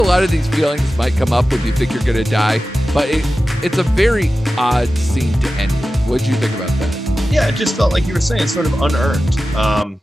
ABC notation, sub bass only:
X:1
M:4/4
L:1/16
Q:"Swing 16ths" 1/4=122
K:Am
V:1 name="Sub bass" clef=bass
A,,, z A,,3 z C,, D,,2 E,, E,, z A,,,3 z | z2 A,,3 z C,, D,, z A,,, A,,, A,, A,, z2 C,, | A,,, z A,,3 z C,, D,,2 E,, E,, z A,,,3 z | z2 A,,3 z C,, D,, z A,,, A,,, A,, A,, z2 C,, |
A,,, z A,,3 z C,, D,,2 E,, E,, z A,,,3 z |]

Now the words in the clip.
a lot of these feelings might come up when you think you're gonna die, but it it's a very odd scene to end with. What did you think about that? yeah, it just felt like you were saying, sort of unearned. Um,